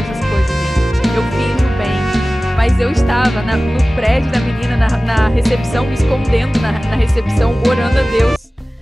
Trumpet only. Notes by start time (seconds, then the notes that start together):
0.21 C5
0.49 C5
0.93 A#4
1.00 C5
1.05 A#4
1.31 A#4
1.58 F#4
7.65 C5
8.20 D5